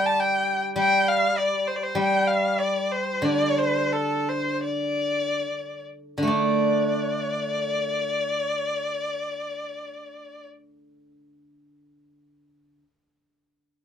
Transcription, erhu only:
0.06 0.21 A5 medium
0.20 0.64 G5 medium
0.79 1.10 G5 medium
1.08 1.39 F5 medium
1.38 1.69 D5 medium
1.68 1.78 C5 medium
1.76 1.84 D5 medium
1.83 1.97 C5 medium
1.99 2.29 G5 medium
2.27 2.60 F5 medium
2.59 2.93 D5 medium
2.92 3.26 C5 medium
3.24 3.60 D5 medium
3.59 3.94 C5 medium
3.93 4.31 A4 medium
4.29 4.64 C5 medium
4.65 5.83 D5 medium
6.31 10.46 D5 medium

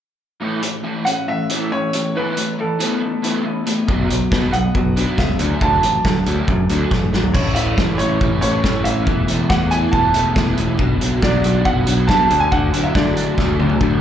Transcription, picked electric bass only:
3.89 4.03 B1 medium
4.10 4.24 B1 medium
4.32 4.46 B2 medium
4.53 4.67 B1 medium
4.75 5.03 B1 medium
5.18 5.32 C#2 medium
5.39 5.54 D2 medium
5.62 5.76 D2 medium
5.83 5.97 A1 medium
6.05 6.19 D3 medium
6.27 6.41 D2 medium
6.48 6.62 F#2 medium
6.70 6.84 D2 medium
6.92 7.05 A1 medium
7.13 7.34 G#1 medium
7.34 7.53 A1 medium
7.56 7.74 A1 medium
7.78 7.96 A1 medium
7.99 8.17 A1 medium
8.21 8.39 A1 medium
8.43 8.61 A1 medium
8.64 8.82 A2 medium
8.86 9.04 A1 medium
9.07 9.25 E1 medium
9.30 9.47 E1 medium
9.50 9.86 E2 medium
9.93 10.11 E1 medium
10.15 10.33 E1 medium
10.36 10.54 E1 medium
10.58 10.76 E1 medium
10.79 10.97 B1 medium
11.01 11.19 B1 medium
11.23 11.41 B1 medium
11.44 11.62 B1 medium
11.66 11.84 B1 medium
11.87 12.05 B1 medium
12.09 12.27 B2 medium
12.31 12.49 D2 medium
12.52 12.70 D2 medium
12.74 12.92 D2 medium
12.95 13.32 D3 medium
13.38 13.56 D2 medium
13.59 13.77 D2 medium
13.81 13.99 D2 medium

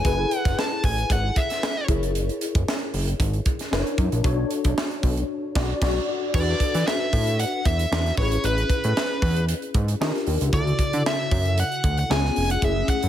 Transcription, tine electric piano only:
0.04 1.84 E4 medium
0.04 1.85 G#4 medium
0.04 1.85 A4 medium
0.04 1.85 B4 medium
1.88 3.68 E4 medium
1.88 3.68 G#4 medium
1.88 3.69 A#4 medium
1.88 3.69 C#5 medium
3.71 4.21 D4 medium
3.71 4.24 E4 medium
3.71 4.24 A#4 medium
3.71 3.79 B4 medium
3.79 4.24 C#5 medium
4.23 5.26 D4 medium
4.23 5.27 F#4 medium
4.23 5.27 A4 medium
4.23 5.27 C#5 medium
5.55 5.74 F#4 loud
5.55 5.73 D5 medium
5.82 6.00 F#4 medium
5.82 6.00 D5 medium
6.33 8.13 D4 medium
6.33 8.13 F#4 medium
6.33 8.14 A4 medium
6.33 8.14 B4 medium
8.17 9.96 C#4 medium
8.17 9.97 E4 medium
8.17 9.97 G#4 medium
8.17 9.98 B4 medium
10.00 10.53 D4 medium
10.00 10.53 F4 medium
10.00 10.53 G4 medium
10.00 10.53 A#4 medium
10.52 12.06 C#3 medium
10.52 12.07 E4 medium
10.52 12.07 F#4 medium
10.52 12.07 A4 medium
12.09 12.62 B3 medium
12.09 12.61 C#4 medium
12.09 12.62 F4 medium
12.09 12.63 G#4 medium
12.62 13.09 A3 medium
12.62 13.09 C#4 medium
12.62 13.09 E4 medium
12.62 13.09 G#4 medium

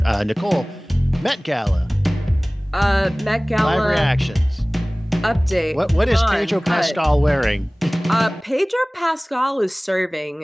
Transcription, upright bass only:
0.90 1.10 F1 medium
1.67 1.87 A#1 medium
1.90 2.79 G1 medium
2.82 3.94 D2 medium
3.98 4.17 C2 medium
4.58 6.08 A1 medium
7.05 7.25 C2 medium
7.43 7.63 A1 medium

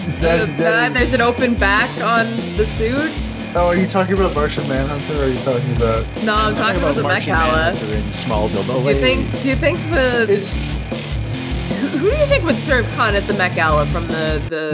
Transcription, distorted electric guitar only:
0.02 0.17 F2 medium
0.21 0.40 F2 loud
0.21 0.41 F3 loud
0.98 1.18 A#2 loud
0.98 1.19 A#3 loud
1.19 1.35 F2 medium
1.40 1.56 F2 medium
1.59 1.79 C3 loud
1.59 1.79 C4 loud
1.80 1.99 D3 loud
1.80 1.99 D4 loud
1.98 2.18 F2 loud
1.98 2.19 F3 loud
2.19 2.38 C3 medium
2.19 2.39 C4 loud
2.39 2.58 F2 medium
2.39 2.59 F3 medium
2.59 2.77 D2 loud
2.59 2.77 A2 loud
2.59 2.78 D3 loud
2.78 2.97 D2 medium
2.78 2.97 A2 medium
2.98 3.17 D2 loud
2.98 3.18 A2 medium
2.98 3.18 D3 loud
3.18 3.36 D2 medium
3.18 3.37 A2 medium
3.39 3.56 D2 medium
3.39 3.57 A2 loud
3.57 3.75 D2 loud
3.57 3.76 A2 loud
3.57 3.78 D3 loud
3.77 3.95 D2 medium
3.77 3.96 A2 medium
3.98 4.16 D2 medium
3.98 4.16 A2 medium
4.17 4.36 D2 medium
4.17 4.37 A2 medium
4.17 4.37 D3 loud
4.37 4.56 D2 medium
4.37 4.56 A2 medium
4.58 4.77 D2 medium
4.58 4.77 A2 loud
4.58 4.77 D3 loud
4.78 4.96 D2 medium
4.78 4.96 A2 medium
4.99 5.17 F2 loud
4.99 5.17 C3 medium
4.99 5.18 F3 loud
5.18 5.37 F2 loud
5.18 5.37 C3 medium
5.18 5.37 F3 loud
5.38 5.56 G2 loud
5.38 5.56 D3 medium
5.38 5.57 G3 loud
5.57 5.75 G2 medium
5.57 5.75 D3 medium
5.78 5.96 D2 medium
5.78 5.96 A2 loud
5.78 5.97 D3 loud
5.97 6.15 D2 medium
5.97 6.15 A2 medium
6.17 6.36 D2 medium
6.17 6.36 A2 loud
6.17 6.36 D3 loud
6.37 6.55 D2 medium
6.37 6.55 A2 medium
6.56 6.72 D2 medium
6.56 6.73 A2 medium
6.74 6.94 D2 loud
6.74 6.94 A2 loud
6.74 6.94 D3 loud
6.95 7.14 D2 medium
6.95 7.14 A2 medium
7.15 7.34 D2 medium
7.15 7.34 A2 medium
7.35 7.54 D2 medium
7.35 7.54 A2 loud
7.35 7.55 D3 loud
7.55 7.73 D2 medium
7.55 7.73 A2 medium
7.74 7.94 D2 loud
7.74 7.94 A2 loud
7.74 7.94 D3 loud
7.96 8.13 D2 medium
7.96 8.14 A2 medium
8.15 8.34 F2 medium
8.15 8.34 C3 loud
8.15 8.35 F3 loud
8.35 8.54 F2 medium
8.35 8.54 C3 loud
8.35 8.54 F3 loud
8.55 8.73 G2 loud
8.55 8.74 D3 loud
8.55 8.75 G3 medium
8.74 8.92 G2 medium
8.74 8.93 D3 medium
8.92 9.12 D2 loud
8.92 9.13 A2 medium
8.92 9.13 D3 loud
9.14 9.32 D2 medium
9.14 9.32 A2 medium
9.34 9.53 D2 medium
9.34 9.53 A2 medium
9.34 9.54 D3 loud
9.54 9.72 D2 medium
9.54 9.72 A2 medium
9.75 9.92 D2 medium
9.75 9.92 A2 medium
9.94 10.12 D2 loud
9.94 10.13 A2 loud
9.94 10.13 D3 loud
10.14 10.31 D2 medium
10.14 10.31 A2 medium
10.32 10.51 D2 medium
10.32 10.51 A2 medium
10.53 10.72 D2 loud
10.53 10.72 A2 loud
10.53 10.73 D3 loud
10.74 10.92 D2 medium
10.74 10.92 A2 medium
10.93 11.12 D2 medium
10.93 11.13 A2 loud
10.93 11.13 D3 loud
11.14 11.31 D2 medium
11.14 11.31 A2 medium
11.33 11.52 F2 loud
11.33 11.52 C3 loud
11.33 11.52 F3 loud
11.53 11.71 F2 medium
11.53 11.72 C3 loud
11.53 11.72 F3 loud
11.72 11.91 G2 loud
11.72 11.91 D3 loud
11.72 11.92 G3 loud
11.92 12.10 G2 medium
11.92 12.10 D3 medium
12.12 12.31 D2 medium
12.12 12.32 A2 loud
12.12 12.32 D3 loud
12.32 12.50 D2 medium
12.32 12.50 A2 medium
12.51 12.70 D2 medium
12.51 12.71 A2 loud
12.51 12.71 D3 loud
12.73 12.90 D2 medium
12.73 12.90 A2 medium
12.92 13.10 D2 medium
12.92 13.10 A2 loud
13.12 13.30 D2 loud
13.12 13.30 A2 loud
13.12 13.31 D3 loud
13.31 13.49 D2 medium
13.31 13.49 A2 medium
13.52 13.69 D2 medium
13.52 13.70 A2 medium
13.72 13.90 D2 loud
13.72 13.91 A2 loud
13.72 13.91 D3 loud
13.93 14.09 D2 medium
13.93 14.10 A2 medium
14.11 14.30 D2 loud
14.11 14.30 A2 loud
14.11 14.31 D3 loud
14.32 14.49 D2 medium
14.32 14.49 A2 medium

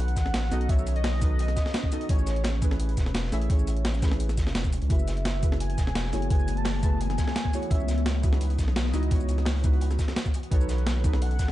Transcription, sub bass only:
0.00 0.15 B1 loud
0.16 0.50 A1 loud
0.51 0.67 B1 medium
0.69 1.55 B1 loud
2.09 2.96 A1 loud
2.97 3.31 E1 loud
3.32 3.48 A1 loud
3.50 4.48 A1 loud
4.47 4.80 E1 loud
4.82 4.89 C#2 medium
4.90 5.77 F#1 loud
5.78 6.12 E1 loud
6.13 6.29 F#1 medium
6.31 7.17 F#1 loud
7.71 8.57 C#2 loud
8.59 8.92 B1 loud
8.94 9.10 C#2 medium
9.11 9.98 C#2 loud
10.51 11.38 B1 loud
11.39 11.52 A1 loud

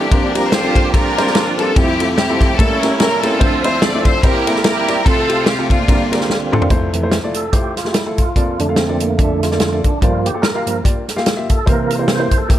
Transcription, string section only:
0.00 0.72 A#3 medium
0.00 0.72 D4 medium
0.00 0.34 G4 medium
0.32 0.51 A#4 loud
0.50 0.93 F4 medium
0.50 1.31 G4 medium
0.50 0.92 C5 loud
0.92 1.73 D4 medium
0.92 1.73 F4 medium
0.92 1.54 A#4 loud
1.58 1.74 A4 medium
1.75 2.16 C4 medium
1.75 2.16 E4 medium
1.75 2.13 G4 loud
2.15 2.55 C4 medium
2.15 2.55 E4 medium
2.15 2.54 G4 medium
2.57 3.37 C#4 medium
2.57 3.37 E4 medium
2.57 2.81 A4 loud
2.80 2.95 A#4 medium
2.96 3.20 A#4 loud
3.20 4.01 C4 medium
3.20 4.01 F4 medium
3.20 3.63 A4 medium
3.62 3.79 C5 medium
3.81 4.05 D5 loud
4.05 4.21 C5 medium
4.22 4.64 E4 medium
4.22 4.64 G4 medium
4.22 4.63 A#4 loud
4.64 5.03 E4 medium
4.64 5.03 G4 medium
4.64 5.02 A#4 loud
5.05 5.84 C4 medium
5.05 5.69 F4 medium
5.05 5.46 A4 loud
5.46 5.70 G4 medium
5.70 6.49 A#3 medium
5.70 6.49 D4 medium
5.70 6.25 F4 medium

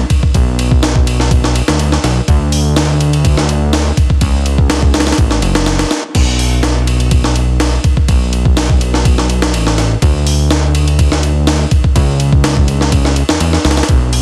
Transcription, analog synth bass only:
0.34 1.62 B1 loud
1.68 1.98 D2 loud
2.04 2.21 B1 medium
2.28 3.92 D2 loud
4.21 5.13 C#2 loud
5.18 5.41 A1 loud
5.42 5.85 F#1 loud
6.15 7.79 B1 loud
8.08 9.55 B1 loud
9.53 9.96 A1 medium
10.02 11.66 D2 loud
11.96 13.23 C#2 loud
13.29 13.38 E2 soft
13.40 13.58 E2 loud
13.65 13.82 C#2 loud
13.89 14.21 B1 loud

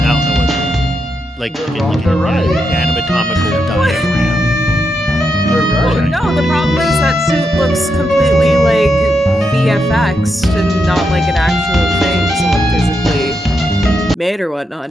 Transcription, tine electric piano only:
0.00 0.14 C3 medium
0.00 0.14 F3 medium
0.00 0.14 A#3 medium
0.00 0.15 C4 medium
0.21 0.96 C3 medium
0.21 0.96 F3 medium
0.21 0.96 A#3 medium
0.21 0.97 C4 medium
1.79 1.98 C3 medium
1.79 1.98 F3 medium
1.79 1.98 A#3 medium
1.79 1.98 D#4 medium
2.04 2.79 C3 medium
2.04 2.79 F3 medium
2.04 2.79 A#3 medium
2.04 2.80 D#4 medium
3.36 3.92 C3 medium
3.36 3.92 F3 medium
3.36 3.92 A#3 medium
3.36 3.93 D#4 medium
4.13 4.89 C3 medium
4.13 4.89 F3 medium
4.13 4.89 A#3 medium
4.13 4.89 D#4 medium
5.44 6.01 C3 medium
5.44 6.01 F3 medium
5.44 6.01 A#3 medium
5.44 6.02 D#4 medium
6.23 6.98 E3 medium
6.23 6.98 A3 medium
6.23 6.99 D4 medium
6.23 6.99 F#4 medium
7.53 8.10 E3 medium
7.53 8.10 A3 medium
7.53 8.11 D4 medium
7.53 8.11 F#4 medium
8.32 9.08 F3 medium
8.32 9.08 A#3 medium
8.32 9.08 D#4 medium
8.32 9.08 G#4 medium
9.64 10.20 F3 medium
9.64 10.20 A#3 medium
9.64 10.20 D#4 medium
9.64 10.21 G#4 medium
10.42 11.17 F3 medium
10.42 11.17 A#3 medium
10.42 11.18 D#4 medium
10.42 11.18 G4 medium
11.74 12.30 F3 medium
11.74 12.30 A#3 medium
11.74 12.30 D#4 medium
11.74 12.30 G4 medium
12.52 13.26 F3 medium
12.52 13.27 A#3 medium
12.52 13.27 D#4 medium
12.52 13.27 G#4 medium
13.82 14.14 F3 medium
13.82 14.14 A#3 medium
13.82 14.14 D#4 medium
13.82 14.14 G#4 medium

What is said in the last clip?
I don't know whether like They're like, a, wrong- like an they're anatom- right. anatomical diagram. Of They're right. Oh, no, the I problem guess. is that suit looks completely like VFX and not like an actual thing someone physically made or whatnot.